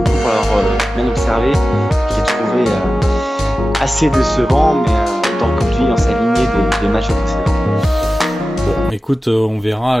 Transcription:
<<
  \new Staff \with { instrumentName = "Ambient pad" } { \time 4/4 \key gis \dorian \tempo 4 = 81 << { ais'2.~ ais'8 <gis' ais''>8~ | <gis' ais''>1 | <ais' dis''>2.~ <ais' dis''>8 <fis cis'''>8 | } \\ { fis''2.~ fis''8 eis''8~ | eis''1~ | eis''1 | } >> }
  \new Staff \with { instrumentName = "Tenor saxophone" } { \time 4/4 \key gis \dorian ais4. cis'4 dis'4 cis'8 | cis'4 r8 dis'8 eis'8 eis'8 cis'8 ais8~ | ais4. cis'4 dis'8 r8 cis'8 | }
  \new Staff \with { instrumentName = "FM electric piano" } { \time 4/4 \key gis \dorian <gis b fis' ais'>16 r8 <gis b fis' ais'>16 r8 <gis b fis' ais'>8 <gis b fis' ais'>8 r8 <gis b fis' ais'>16 <fis ais eis' gis'>8 <fis ais eis' gis'>16 | <fis ais eis' gis'>16 r8 <fis ais eis' gis'>16 r8 <fis ais eis' gis'>8 <fis ais eis' gis'>8 r8 <fis ais eis' gis'>16 <fis ais eis' gis'>8 <fis ais eis' gis'>16 | <eis b dis' ais'>16 r8 <eis b dis' ais'>16 r8 <eis b dis' ais'>8 <eis b dis' ais'>8 r8 <eis b dis' ais'>16 <dis fis cis' eis'>8 <dis fis cis' eis'>16 | }
  \new Staff \with { instrumentName = "Analog synth bass" } { \clef bass \time 4/4 \key gis \dorian gis,,16 r16 gis,,16 gis,,4~ gis,,16 gis,16 gis,16 r16 gis,,16 r8 gis,,16 gis,,16 | r8 gis,,16 gis,,4~ gis,,16 gis,,16 r16 gis,,16 r8 dis,16 gis,,8 | gis,,16 r16 gis,,16 gis,,4~ gis,,16 gis,16 gis,16 r16 gis,,16 r8 gis,,16 gis,,16 | }
  \new DrumStaff \with { instrumentName = "Drums" } \drummode { \time 4/4 <cymc hh bd>8 hh8 <hc hh>8 <hh bd>8 <hh bd>8 <hh bd>16 hh16 <hc hh>8 hh8 | <hh bd>8 hh8 <hc hh>8 <hh bd>8 <hh bd>8 <hh bd>16 hh16 <hc hh>8 <hh bd>8 | <hh bd>8 hh8 <hc hh>8 <hh bd>8 <hh bd>8 <hh bd>16 hh16 <hc hh>8 hh8 | }
>>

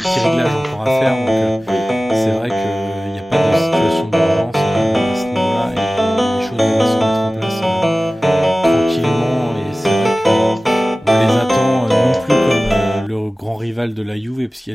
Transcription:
<<
  \new Staff \with { instrumentName = "Harpsichord" } { \time 4/4 \key g \major \tempo 4 = 73 fis16 e16 d8 c16 b,16 a,8 g,16 b,16 a,8 g,4 | r1 | r1 | g'16 a'16 b'8 a'8 g'8 c''8 b'8 c''16 d''16 e''8 | }
  \new Staff \with { instrumentName = "Harpsichord" } { \clef bass \time 4/4 \key g \major << { r1 | d16 e16 fis8 e8 d8 g8 fis8 g16 a16 b8 | cis'16 b16 a8 g16 fis16 e8 d16 fis16 e8 d4 | g8 fis8 g8 a16 b16 c'4 g4 | } \\ { r1 | fis,8 e,8 fis,8 g,16 a,16 b,4 g,4 | a,2 fis,8 e,4. | g,8 a,8 b,8 a,8 g,8 fis,8 e,8 g,8 | } >> }
>>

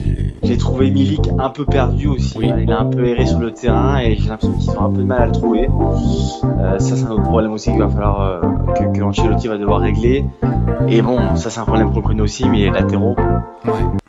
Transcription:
<<
  \new Staff \with { instrumentName = "Analog polysynth" } { \time 4/4 \key c \mixolydian \tempo 4 = 120 r8. <bes c' f' a'>16 r16 <bes c' f' c''>16 r8. <bes c' f' a'>16 r8. <bes c' f' a'>16 r8 | r8. <bes d' e' g'>16 r16 <bes d' e' bes'>16 r8. <bes d' e' g'>16 r8. <bes d' e' g'>16 r8 | r8. <bes c' f' a'>16 r16 <bes c' f' c''>16 r8. <bes c' f' a'>16 r16 <bes c' f' a'>8. <bes d' e' g'>8~ | <bes d' e' g'>8. <bes d' e' g'>16 r16 <bes d' e' bes'>16 r8. <bes d' e' g'>16 r8. <bes d' e' g'>16 r8 |
r8. <bes c' f' a'>16 r16 <bes c' f' c''>16 r8. <bes c' f' a'>16 r8. <bes c' f' a'>16 r8 | r8. <bes d' e' g'>16 r16 <bes d' e' bes'>16 r8. <bes d' e' g'>16 r8. <bes d' e' g'>16 r8 | r8. <bes c' f' a'>16 r16 <bes c' f' c''>16 r8. <bes c' f' a'>16 r8. <bes c' f' a'>16 r8 | }
  \new Staff \with { instrumentName = "Fingered electric bass" } { \clef bass \time 4/4 \key c \mixolydian g,,16 g,,16 r16 g,16 f,,16 r16 g,8 r16 g,,16 bes,,16 r8 g,,8 r16 | c,16 c,16 r16 c16 bes,,16 r16 c8 r16 c,16 e,16 r8 c,8 r16 | g,,16 g,,16 r16 g,16 f,,16 r16 g,8 r16 g,,16 bes,,16 r8 g,,8 r16 | c,16 c,16 r16 c16 bes,,16 r16 c8 r16 c,16 e,16 r8 c,8 r16 |
g,,16 g,,16 r16 g,16 f,,16 r16 g,8 r16 g,,16 bes,,16 r8 g,,8 r16 | c,16 c,16 r16 c16 bes,,16 r16 c8 r16 c,16 e,16 r8 c,8 r16 | g,,16 g,,16 r16 g,16 f,,16 r16 g,8 r16 g,,16 bes,,16 r8. f,,16 g,16 | }
>>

